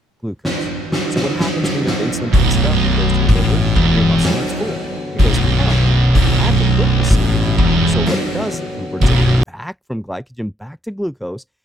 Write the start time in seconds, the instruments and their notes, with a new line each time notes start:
0.45 snare
0.92 snare
1.16 snare
1.40 snare
1.64 snare
1.87 snare
2.33 fingered electric bass B0, distorted electric guitar B1, tonewheel organ D3 F#3 B3, kick, open hi-hat
3.29 fingered electric bass A1, distorted electric guitar A2, kick, open hi-hat
3.76 fingered electric bass E1, distorted electric guitar E2, kick
4.24 snare, open hi-hat
5.19 fingered electric bass B0, distorted electric guitar B1, kick, open hi-hat
5.68 snare
6.15 fingered electric bass B0, distorted electric guitar B1, kick, open hi-hat
7.09 fingered electric bass A1, distorted electric guitar A2, kick, open hi-hat
7.58 fingered electric bass E1, distorted electric guitar E2, kick
8.06 snare, open hi-hat
9.01 fingered electric bass B0, distorted electric guitar B1, kick, open hi-hat